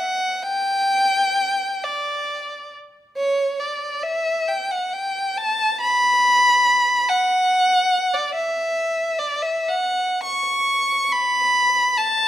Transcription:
violin
Already playing: F#5
0.43 G5
1.84 D5
3.17 C#5
3.59 D5
4.03 E5
4.48 G5
4.71 F#5
4.93 G5
5.38 A5
5.81 B5
7.09 F#5
8.14 D5
8.34 E5
9.19 D5
9.42 E5
9.69 F#5
10.23 C#6
11.12 B5
11.98 A5

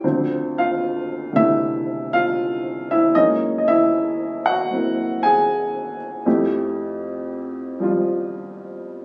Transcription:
upright piano
0.04 D2 D3 F3 C4
0.58 F4 F5
1.33 C3 D3 A3 E4 E5
2.13 F4 F5
2.91 E4 E5
3.15 F#2 E3 G#3 A#3 C#4 D#4 D#5
3.58 D#5
3.68 E4 E5
4.46 F#4 F#5
4.70 F#3 A#3 C4 E4
5.23 G#4 G#5
6.26 F2 A3 E4 G4
7.80 F3 G3 F4

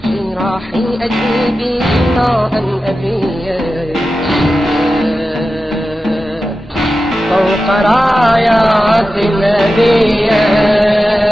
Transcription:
overdriven electric guitar
0.04 D2 A2
0.40 D2 A2
0.74 D2 A2
1.10 D2 A2 D3
1.46 D2 A2
1.80 F2 C3 F3
2.15 F2 C3
2.52 F2 C3
2.88 F2 C3
3.23 F2 C3
3.59 F2 C3
3.95 F2 C3 F3
4.29 D2 A2 D3
4.65 D2 A2 D3
5.00 D2 A2
5.35 D2 A2
5.71 D2 A2
6.04 D2 A2
6.42 D2 A2
6.76 D2 A2 D3
7.11 A2 E3 A3
7.46 A2 E3 A3
7.82 A2 E3
8.16 A2 E3
8.51 A2 E3
8.87 A2 E3
9.22 A2 E3
9.59 A2 E3 A3
9.95 A2 E3
10.31 D2 A2 D3
10.66 D2 A2

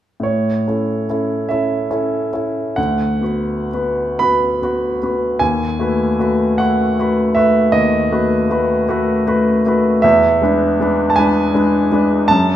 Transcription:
grand piano
0.20 A2 C#5
0.68 C#4 E4 A4
1.09 C#4 E4 A4
1.49 C#4 E4 A4 E5
1.91 C#4 E4 A4
2.33 C#4 E4 A4
2.76 D2 F#5
3.21 B3 F#4 B4
3.74 B3 F#4 B4
4.19 B3 F#4 B4 B5
4.62 B3 F#4 B4
5.03 B3 F#4 B4
5.39 D#2 G#5
5.79 A3 F#4 B4
6.19 A3 F#4 B4
6.58 A3 F#4 B4 F#5
6.99 A3 F#4 B4
7.35 A3 F#4 B4 E5
7.72 D#2 D#5
8.12 A3 F#4 B4
8.50 A3 F#4 B4
8.89 A3 F#4 B4
9.27 A3 F#4 B4
9.66 A3 F#4 B4
10.02 E2 E5
10.42 G#3 D4 B4
10.80 G#3 D4 B4
11.10 A5
11.16 G#3 D4 B4 G#5
11.54 G#3 D4 B4
11.92 G#3 D4 B4
12.28 F#2 A5

